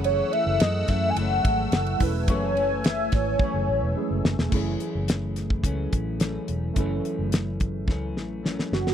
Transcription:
<<
  \new Staff \with { instrumentName = "Analog synth pad" } { \time 4/4 \key fis \dorian \tempo 4 = 107 << { <a e'''>1~ | <a e'''>1 | r1 | r1 | } \\ { fis''2.~ fis''8 gis''8~ | gis''1 | r1 | r1 | } >> }
  \new Staff \with { instrumentName = "Soft synth lead" } { \time 4/4 \key fis \dorian cis''8 e''8 dis''8 e''16. gis''32 fis''4. r8 | cis''4 e''8 cis''2 r8 | r1 | r2. r8 fis'8 | }
  \new Staff \with { instrumentName = "Synth keys" } { \time 4/4 \key fis \dorian <a cis' e' gis'>2.~ <a cis' e' gis'>8 <a cis' e' b'>8~ | <a cis' e' b'>2. <gis a cis' e' gis'>4 | <a cis' e' gis'>1 | <a cis' e' a'>1 | }
  \new Staff \with { instrumentName = "Clean electric guitar" } { \time 4/4 \key fis \dorian <fis, e a cis'>8 <e a cis'>4. <fis, e a cis'>2 | <fis, e a cis'>8 <e a cis'>4. <fis, e a cis'>2 | <fis, e a cis'>2 <fis, e a cis'>4 <fis, e a cis'>4 | <fis, e a cis'>2 <fis, e a cis'>4 <fis, e a cis'>4 | }
  \new Staff \with { instrumentName = "Fingered electric bass" } { \clef bass \time 4/4 \key fis \dorian fis,,8 r16 fis,,16 fis,8 fis,8 fis,,8 gis,,8 fis,,8 e,,8 | fis,,4. gis,,8 r16 fis,,16 a,,16 e,,16 r16 fis,,16 r16 e,,16 | fis,,8 r16 fis,,4~ fis,,16 cis,8 a,,4 e,,8 | fis,,8 r16 fis,,4~ fis,,16 cis,8 a,,4 fis,,8 | }
  \new DrumStaff \with { instrumentName = "Drums" } \drummode { \time 4/4 cymr8 cymr8 <cymr sn>8 <bd cymr sn>8 cymr8 <bd cymr>8 <cymr sn>16 cymr16 <hho bd cymr>8 | <hhp bd cymr>8 cymr8 <cymr sn>8 <bd cymr sn>8 bd4 r8 sn16 sn16 | <cymc bd>8 hh8 <hh sn>8 <hh sn>16 bd16 <hh bd>8 <hh bd>8 <hh sn>8 hh8 | <hh bd>8 hh8 <hh sn>8 <hh bd>8 <bd sn>8 sn8 sn16 sn16 sn16 sn16 | }
>>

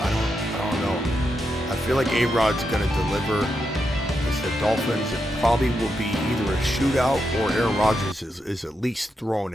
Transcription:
<<
  \new Staff \with { instrumentName = "Lead electric guitar" } { \time 4/4 \key e \dorian \tempo 4 = 89 r2. c'''8 d'''16 g''16 | g''16 a''16 g''16 e''16 g''16 e''16 d''16 e''16 d''16 d''16 c''8 d''4 | r2 r8 e''16 g''8 c'''16 d'''8 | }
  \new Staff \with { instrumentName = "Distorted electric guitar" } { \clef bass \time 4/4 \key e \dorian <a, e a>8 <a, e a>8 <a, e a>8 <e, b, e>8 <e, b, e>8 <e, b, e>8 <e, b, e>8 <e, b, e>8 | <g, d g>8 <g, d g>8 <g, d g>8 <g, d g>8 <d a d'>8 <d a d'>8 <d a d'>8 <d a d'>8 | <a, e a>8 <a, e a>8 <a, e a>8 <e, b, e>8 <e, b, e>8 <e, b, e>8 <e, b, e>8 <e, b, e>8 | }
  \new Staff \with { instrumentName = "Distorted electric guitar" } { \clef bass \time 4/4 \key e \dorian <a, e a>8 <a, e a>8 <a, e a>8 <e, b, e>8 <e, b, e>8 <e, b, e>8 <e, b, e>8 <e, b, e>8 | <g, d g>8 <g, d g>8 <g, d g>8 <g, d g>8 <d a d'>8 <d a d'>8 <d a d'>8 <d a d'>8 | <a, e a>8 <a, e a>8 <a, e a>8 <e, b, e>8 <e, b, e>8 <e, b, e>8 <e, b, e>8 <e, b, e>8 | }
  \new Staff \with { instrumentName = "Fingered electric bass" } { \clef bass \time 4/4 \key e \dorian a,,4 e,8 e,,8 e,,8 e,,8 b,,8 gis,,8 | g,,4 d,8 g,,8 d,8 d,8 a,8 g,,8 | a,,4 dis,8 e,,8 e,,8 e,,8 b,,8 fis,,8 | }
  \new DrumStaff \with { instrumentName = "Drums" } \drummode { \time 4/4 <cymc bd>8 hho8 <hho sn>8 <hho bd>8 hho8 hho16 sn16 <hho sn>8 hho8 | <hho bd>8 hho8 <hho sn>8 <hho bd>8 <hho bd>8 hho16 sn16 <hho sn>8 hho8 | <hho bd>8 hho8 <hho sn>8 <hho bd>8 hho8 hho16 sn16 <hho sn>8 hho8 | }
>>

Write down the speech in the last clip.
I don't I don't know. I feel like A Rod's gonna deliver. It's the Dolphins. It probably will be either a shootout or Aaron Rodgers is, is at least throwing